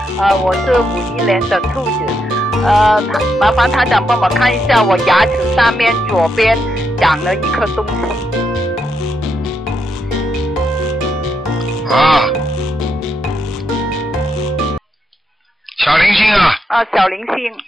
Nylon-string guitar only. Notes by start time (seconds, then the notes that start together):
0.08 A3 C4 F#4
0.30 D3 A3 C4 F#4
0.53 A3 C4 F#4
0.75 F3 A#3 D4 F4
1.19 F3 A#3 D4 F4
1.64 muted nylon-string guitar stroke
1.86 A3 C4 F#4
2.08 D3 A3 C4 F#4
2.30 A3 C4 F#4
2.52 D3 G3 A#3 D4 G4
2.97 D3 G3 A#3 D4 G4
3.42 muted nylon-string guitar stroke
3.63 A3 C4 F#4
3.86 D3 A3 C4 F#4
4.09 A3 C4 F#4
4.31 F3 A#3 D4 F4
4.75 F3 A#3 D4 F4
5.20 muted nylon-string guitar stroke
5.42 A3 C4 F#4
5.64 D3 A3 C4 F#4
5.87 A3 C4 F#4
6.10 D3 G3 A#3 D4 G4
6.54 D3 G3 A#3 D4 G4
6.99 muted nylon-string guitar stroke
7.21 A3 C4 F#4
7.43 D3 A3 C4 F#4
7.66 A3 C4 F#4
7.89 F3 A#3 D4 F4
8.34 F3 A#3 D4 F4
8.78 muted nylon-string guitar stroke
9.00 A3 C4 F#4
9.22 D3 A3 C4 F#4
9.45 A3 C4 F#4
9.67 D3 G3 A#3 D4 G4
10.11 D3 G3 A#3 D4 G4
10.57 muted nylon-string guitar stroke
10.79 A3 C4 F#4
11.01 D3 A3 C4 F#4
11.23 A3 C4 F#4
11.46 F3 A#3 D4 F4
11.90 F3 A#3 D4 F4
12.35 muted nylon-string guitar stroke
12.57 A3 C4 F#4
12.79 D3 A3 C4 F#4
13.02 A3 C4 F#4
13.25 D3 G3 A#3 D4 G4
13.69 D3 G3 A#3 D4 G4
14.14 muted nylon-string guitar stroke
14.36 A3 C4 F#4
14.58 D3 A3 C4 F#4